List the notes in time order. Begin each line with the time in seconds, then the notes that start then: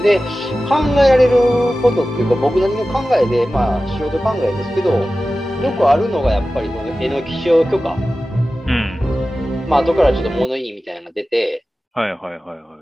Already playing: C4 E4 G4 A4 C5 E6
0.15 A1 A2 E3
0.49 A1 A2 G3
0.82 A1 A2 G3 D6, taiko
1.16 A1 A2 G3
1.50 A1 A2 E3
1.84 A1 A2 G3
2.18 A1 A2 G3 C6
2.52 A1 A2 G3
2.86 A1 A2 E3
3.20 A1 A2 G3
3.53 G1 G2 G3 A#3 G4 A#4 D5 G5, taiko
3.87 G1 G2 G3
4.21 G1 G2 D3 A#5
4.55 G1 G2 G3
4.88 G1 G2 G3 G5
5.23 G1 G2 G3
5.56 G1 G2 D3
5.91 G1 G2 G3
6.23 E1 E2 B3 E4 G#4 E5 G#5, taiko
6.58 E1 E2 B3
6.92 E1 E2 G#3 F#5
7.15 E5
7.27 E1 E2 B3
7.38 D#5
7.61 C2 C4 G4 E5
7.97 C2 C4, taiko mid
8.32 C2 G3 C5, taiko mid
8.66 C2 C4 A#4, taiko low
9.00 C2 C3 G3 C4 G4 C5 E5, taiko
9.35 C2 G3 A#4
9.69 C2 E3 G3 E4 C5
9.92 G3 G4
10.03 C2 G3 C5, taiko
10.15 F3 F4
10.37 C2 E3 G3 E4 A#4